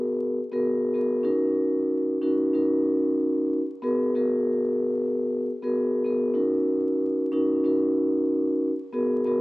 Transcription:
0.00 0.37 B3 loud
0.00 0.37 F#4 medium
0.00 0.37 G#4 medium
0.00 0.37 A#4 loud
0.52 0.92 B3 medium
0.52 0.92 F#4 medium
0.52 0.93 G#4 medium
0.52 0.93 A#4 loud
0.94 1.24 B3 medium
0.94 1.23 F#4 medium
0.94 1.25 G#4 medium
0.94 1.24 A#4 medium
1.23 2.14 C#4 medium
1.23 2.15 D#4 medium
1.23 2.15 F#4 medium
1.23 2.15 A#4 loud
2.21 2.52 C#4 medium
2.21 2.52 D#4 medium
2.21 2.52 F#4 medium
2.21 2.52 A#4 loud
2.53 3.58 C#4 medium
2.53 3.58 D#4 medium
2.53 3.58 F#4 medium
2.53 3.59 A#4 loud
3.82 4.12 B3 loud
3.82 4.12 F#4 medium
3.82 4.12 G#4 medium
3.82 4.12 A#4 loud
4.15 5.47 B3 medium
4.15 5.47 F#4 medium
4.15 5.48 G#4 medium
4.15 5.48 A#4 loud
5.62 6.03 B3 medium
5.62 6.03 F#4 medium
5.62 6.03 G#4 medium
5.62 6.04 A#4 loud
6.05 6.35 B3 medium
6.05 6.34 F#4 medium
6.05 6.35 G#4 medium
6.05 6.34 A#4 medium
6.34 7.25 C#4 loud
6.34 7.25 D#4 medium
6.34 7.26 F#4 medium
6.34 7.26 A#4 medium
7.32 7.62 C#4 medium
7.32 7.62 D#4 medium
7.32 7.63 F#4 medium
7.32 7.63 A#4 loud
7.64 8.69 C#4 medium
7.64 8.69 D#4 medium
7.64 8.69 F#4 medium
7.64 8.69 A#4 loud
8.93 9.22 B3 medium
8.93 9.23 F#4 medium
8.93 9.23 G#4 medium
8.93 9.23 A#4 loud
9.26 9.41 B3 medium
9.26 9.41 F#4 medium
9.26 9.41 G#4 medium
9.26 9.41 A#4 loud

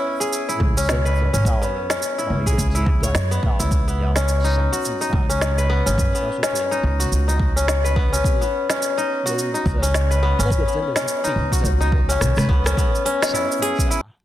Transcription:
0.00 1.22 B3 medium
0.00 0.77 C#4 medium
0.00 0.48 E4 medium
0.20 1.57 G#4 medium
0.20 shaker medium
0.33 shaker medium
0.49 2.05 E4 medium
0.49 shaker soft
0.60 1.26 C#2 medium
0.60 kick loud
0.77 1.33 C#4 medium
0.77 shaker medium
0.89 snare medium
0.89 shaker medium
1.05 2.28 B4 medium
1.05 shaker soft
1.33 1.42 G#1 medium
1.33 1.89 C#4 medium
1.33 shaker medium
1.45 1.57 F#2 medium
1.45 kick loud
1.45 shaker medium
1.62 3.31 B3 medium
1.62 shaker soft
1.90 3.64 C#4 medium
1.90 snare medium
1.90 shaker medium
2.02 shaker medium
2.18 2.74 E4 medium
2.18 shaker soft
2.30 2.52 C#2 medium
2.46 3.83 G#4 medium
2.46 kick medium
2.46 shaker medium
2.58 3.14 C#2 medium
2.58 kick medium
2.58 shaker medium
2.75 3.59 E4 medium
2.75 shaker soft
2.86 kick loud
3.03 4.18 C#5 medium
3.03 shaker medium
3.15 3.37 F#2 medium
3.15 snare medium
3.15 shaker medium
3.31 3.87 B3 medium
3.31 shaker soft
3.43 3.55 C#2 medium
3.43 kick loud
3.59 4.66 C#2 medium
3.59 4.50 E4 medium
3.59 shaker medium
3.71 kick loud
3.71 shaker soft
3.88 5.69 B3 medium
3.88 shaker soft
4.16 5.29 C#4 medium
4.16 snare medium
4.16 shaker medium
4.28 shaker medium
4.44 5.01 D#4 medium
4.44 shaker soft
4.72 6.19 F#4 medium
4.72 shaker medium
4.85 shaker medium
5.01 6.63 D#4 medium
5.01 shaker soft
5.13 5.79 C#2 medium
5.13 kick loud
5.29 5.86 C#4 medium
5.29 shaker medium
5.41 snare medium
5.41 shaker medium
5.58 6.81 B4 medium
5.58 shaker soft
5.70 6.14 B3 loud
5.86 5.95 G#1 medium
5.86 6.43 C#4 medium
5.86 shaker medium
5.98 6.10 F#2 medium
5.98 kick loud
5.98 shaker medium
6.15 7.96 B3 medium
6.15 shaker soft
6.43 7.56 C#4 medium
6.43 snare medium
6.43 shaker medium
6.55 shaker medium
6.71 7.27 D#4 medium
6.71 shaker soft
6.83 7.05 C#2 medium
7.00 8.46 F#4 medium
7.00 shaker medium
7.12 8.20 C#2 medium
7.12 shaker medium
7.28 8.90 D#4 medium
7.28 shaker soft
7.39 kick loud
7.56 8.12 C#4 medium
7.56 shaker medium
7.68 snare medium
7.68 shaker medium
7.84 9.07 B4 medium
7.84 shaker soft
7.96 8.41 B3 loud
7.96 kick loud
8.13 8.69 C#4 medium
8.13 shaker medium
8.24 kick loud
8.24 shaker medium
8.41 10.22 B3 medium
8.41 shaker soft
8.69 9.82 C#4 medium
8.69 snare medium
8.69 shaker medium
8.82 shaker medium
8.98 9.54 D#4 medium
8.98 shaker soft
9.26 10.72 F#4 medium
9.26 shaker medium
9.39 shaker medium
9.54 11.16 D#4 medium
9.54 shaker soft
9.66 10.32 C#2 medium
9.66 kick loud
9.82 10.39 C#4 medium
9.82 shaker medium
9.94 snare medium
9.94 shaker soft
10.11 11.34 B4 medium
10.11 shaker soft
10.23 10.67 B3 loud
10.39 10.48 G#1 medium
10.39 10.95 C#4 medium
10.39 shaker medium
10.50 10.63 F#2 loud
10.50 kick loud
10.50 shaker medium
10.67 12.49 B3 medium
10.67 shaker soft
10.96 12.08 C#4 medium
10.96 snare medium
10.96 shaker medium
11.08 shaker medium
11.24 11.80 D#4 medium
11.24 shaker soft
11.36 11.58 C#2 medium
11.52 12.99 F#4 medium
11.52 kick medium
11.52 shaker medium
11.64 12.20 C#2 medium
11.64 kick medium
11.64 shaker medium
11.81 13.40 D#4 medium
11.81 shaker soft
11.92 kick loud
12.09 12.65 C#4 medium
12.09 shaker medium
12.21 12.33 B1 loud
12.21 cross-stick medium
12.21 shaker medium
12.37 12.46 C#2 loud
12.37 13.60 B4 medium
12.37 cross-stick medium
12.37 shaker soft
12.49 12.71 C#2 medium
12.49 12.77 B3 medium
12.49 kick medium
12.66 13.05 C#4 medium
12.66 cross-stick medium
12.66 shaker medium
12.77 14.01 B3 loud
12.77 kick loud
12.77 shaker medium
12.95 shaker soft
13.05 14.01 C#4 medium
13.05 open hi-hat medium
13.22 snare medium
13.22 shaker medium
13.34 13.90 E4 medium
13.34 shaker medium
13.52 shaker soft
13.62 14.01 G#4 medium
13.62 open hi-hat medium
13.79 kick medium
13.79 shaker medium
13.90 14.01 E4 medium
13.90 shaker medium

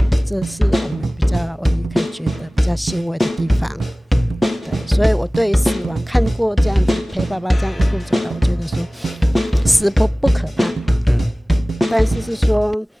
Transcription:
0.12 kick loud
0.12 closed hi-hat medium
0.42 closed hi-hat medium
0.42 high conga medium
0.61 kick medium
0.72 snare loud
0.72 closed hi-hat medium
0.72 muted conga soft
0.92 high conga medium
1.03 closed hi-hat medium
1.03 low conga medium
1.22 kick medium
1.34 closed hi-hat medium
1.34 low conga medium
1.65 kick loud
1.65 closed hi-hat medium
1.65 muted conga soft
1.65 high conga medium
1.84 high conga medium
1.95 snare loud
1.95 closed hi-hat medium
1.95 muted conga soft
2.27 snare soft
2.27 closed hi-hat medium
2.27 muted conga soft
2.27 high conga medium
2.27 low conga medium
2.57 kick loud
2.57 closed hi-hat loud
2.57 muted conga soft
2.87 closed hi-hat medium
2.87 high conga medium
3.20 snare loud
3.20 closed hi-hat medium
3.38 high conga medium
3.50 kick medium
3.50 closed hi-hat medium
3.50 low conga medium
3.80 closed hi-hat medium
3.80 low conga medium
4.12 kick loud
4.12 closed hi-hat medium
4.12 muted conga soft
4.12 high conga loud
4.30 high conga medium
4.42 snare loud
4.42 closed hi-hat medium
4.42 muted conga soft
4.62 snare soft
4.72 snare soft
4.72 closed hi-hat medium
4.72 high conga medium
4.72 low conga medium
4.91 kick medium
5.04 kick loud
5.04 closed hi-hat medium
5.04 muted conga soft
5.34 closed hi-hat medium
5.34 muted conga soft
5.34 high conga medium
5.54 kick medium
5.65 snare loud
5.65 closed hi-hat loud
5.65 muted conga soft
5.85 high conga medium
5.96 closed hi-hat medium
5.96 low conga medium
6.15 kick medium
6.26 closed hi-hat medium
6.26 muted conga soft
6.26 low conga medium
6.57 kick loud
6.57 open hi-hat medium
6.57 high conga medium
6.76 kick medium
6.76 high conga medium
6.87 snare loud
6.87 closed hi-hat medium
6.87 muted conga soft
7.08 snare soft
7.19 snare soft
7.19 closed hi-hat medium
7.19 muted conga soft
7.19 high conga medium
7.19 low conga medium
7.50 kick loud
7.50 crash loud
7.80 kick medium
7.80 closed hi-hat medium
7.80 muted conga soft
7.80 high conga medium
8.00 closed hi-hat medium
8.13 snare loud
8.30 closed hi-hat soft
8.30 high conga medium
8.42 kick medium
8.42 closed hi-hat medium
8.42 muted conga soft
8.42 low conga medium
8.61 closed hi-hat medium
8.72 closed hi-hat medium
8.72 muted conga soft
8.72 low conga medium
8.93 closed hi-hat soft
9.04 closed hi-hat medium
9.04 muted conga soft
9.04 high conga medium
9.22 kick medium
9.22 closed hi-hat medium
9.22 high conga medium
9.34 snare loud
9.34 muted conga soft
9.53 kick medium
9.53 snare soft
9.53 closed hi-hat soft
9.65 snare soft
9.65 open hi-hat medium
9.65 muted conga soft
9.65 high conga medium
9.65 low conga medium
9.84 closed hi-hat soft
9.97 kick loud
9.97 closed hi-hat medium
10.26 kick medium
10.26 closed hi-hat medium
10.26 muted conga soft
10.26 high conga medium
10.46 closed hi-hat medium
10.57 snare loud
10.57 muted conga soft
10.76 high conga medium
10.88 kick medium
10.88 closed hi-hat medium
10.88 muted conga soft
10.88 low conga medium
11.07 kick medium
11.07 closed hi-hat medium
11.19 closed hi-hat medium
11.19 muted conga soft
11.19 low conga medium
11.50 kick medium
11.50 closed hi-hat medium
11.50 muted conga soft
11.50 high conga loud
11.69 closed hi-hat medium
11.69 high conga medium
11.81 snare loud
11.99 kick medium
11.99 snare soft
11.99 closed hi-hat soft
12.11 snare soft
12.11 open hi-hat medium
12.11 muted conga soft
12.11 high conga medium
12.11 low conga medium
12.31 closed hi-hat medium
12.42 kick loud
12.42 closed hi-hat medium
12.42 muted conga soft
12.61 closed hi-hat soft

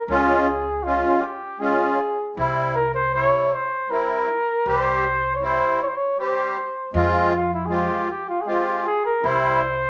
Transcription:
0.06 1.00 C#2 medium
0.06 0.47 G#3 medium
0.06 0.47 C#4 medium
0.06 0.84 G#4 medium
0.11 0.48 F4 medium
0.83 1.23 G#3 medium
0.83 1.23 C#4 medium
0.83 1.22 F4 medium
0.83 1.24 F4 medium
1.21 1.61 G4 medium
1.59 1.98 G#3 medium
1.59 1.99 C#4 medium
1.59 1.99 F4 medium
1.59 2.37 G#4 medium
2.36 3.29 C2 medium
2.36 2.75 G3 medium
2.36 2.75 C4 medium
2.36 2.75 E4 medium
2.75 2.93 A#4 medium
2.94 3.12 C5 medium
3.13 3.52 C3 medium
3.13 3.51 G3 medium
3.13 3.52 E4 medium
3.13 3.55 C#5 medium
3.53 3.92 C5 medium
3.89 4.28 G3 medium
3.89 4.28 C4 soft
3.89 4.29 E4 medium
3.89 4.69 A#4 medium
4.65 5.58 C2 medium
4.65 5.04 G3 medium
4.65 5.04 C4 medium
4.65 5.05 G4 medium
4.65 5.35 C5 medium
5.36 5.46 C#5 medium
5.41 5.80 G3 medium
5.41 5.80 C4 medium
5.41 5.81 E4 medium
5.41 5.82 C5 medium
5.82 5.89 C#5 medium
5.88 5.97 C5 medium
5.96 6.19 C#5 medium
6.18 6.56 G3 medium
6.18 6.57 C4 medium
6.18 6.57 G4 medium
6.18 6.92 C5 medium
6.92 7.86 F2 medium
6.92 7.32 G#3 medium
6.92 7.33 C4 medium
6.92 7.33 F4 medium
7.35 7.52 F4 medium
7.54 7.67 E4 medium
7.65 8.08 G#3 medium
7.65 8.08 C4 medium
7.65 7.74 G#4 soft
7.70 8.09 F4 medium
7.70 8.10 G4 medium
8.11 8.28 G4 medium
8.29 8.42 F4 medium
8.41 8.49 G#4 medium
8.45 8.85 G#3 medium
8.45 8.85 C4 medium
8.45 8.86 F4 medium
8.45 8.86 G4 medium
8.86 9.04 G#4 medium
9.05 9.28 A#4 medium
9.21 9.89 C2 medium
9.21 9.61 G3 medium
9.21 9.62 C4 medium
9.21 9.62 E4 medium
9.26 9.89 C5 medium

